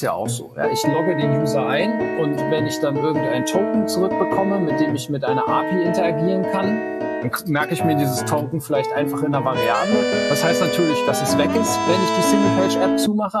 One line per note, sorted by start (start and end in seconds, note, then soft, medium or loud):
0.25 0.79 B2 medium
0.63 2.00 A4 soft
0.83 1.37 D#3 medium
0.83 1.79 D#4 medium
1.21 2.61 A3 soft
1.40 1.95 F#2 medium
1.79 2.37 D#4 soft
1.99 2.53 D#3 soft
1.99 2.95 F#4 soft
2.37 2.98 D#4 soft
2.58 3.12 B2 medium
2.95 4.31 A4 soft
3.14 3.69 D#3 medium
3.14 4.09 D#4 medium
3.53 4.88 A3 soft
3.74 4.28 F#2 medium
4.11 4.68 D#4 medium
4.31 4.86 D#3 soft
4.31 4.88 F#4 soft
4.69 4.88 D#4 medium
4.89 5.43 B2 medium
5.27 6.63 A4 soft
5.47 6.02 D#3 medium
5.47 6.42 D#4 medium
5.85 7.20 A3 medium
6.05 6.60 F#2 medium
6.43 6.99 D#4 medium
6.62 7.17 D#3 soft
6.62 7.19 F#4 soft
7.00 7.19 D#4 medium
7.22 7.76 E2 medium
7.60 8.36 F#4 soft
7.79 8.17 G#2 medium
8.17 8.37 A2 medium
8.37 8.92 B2 medium
8.75 9.51 A4 medium
8.96 9.33 C#3 soft
9.34 9.54 D#3 medium
9.54 10.08 E2 medium
9.54 10.11 G#3 medium
9.54 9.73 B4 medium
9.74 10.92 D5 medium
9.91 10.48 B3 medium
10.12 10.66 E2 medium
10.12 11.06 G#3 medium
10.49 11.86 B3 medium
10.68 11.23 E2 medium
10.90 11.09 B4 medium
11.07 11.84 G#3 medium
11.07 11.30 G4 medium
11.27 11.65 F#2 medium
11.27 11.47 E4 medium
11.48 13.06 E4 loud
11.66 11.86 G#2 medium
11.87 12.40 A2 medium
11.87 12.44 A3 medium
12.24 12.81 C#4 medium
12.44 12.98 A2 medium
12.44 13.06 A3 medium
12.82 13.06 C#4 medium
13.03 13.06 A2 medium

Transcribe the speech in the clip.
ja auch so. Ja? Ich logge den User ein und wenn ich dann irgendein Token zurückbekomme, mit dem ich mit einer API interagieren kann, dann merke ich mir dieses Token vielleicht einfach in einer Variable. Das heißt natürlich, dass es weg ist, wenn ich die Single-Page-App zumache,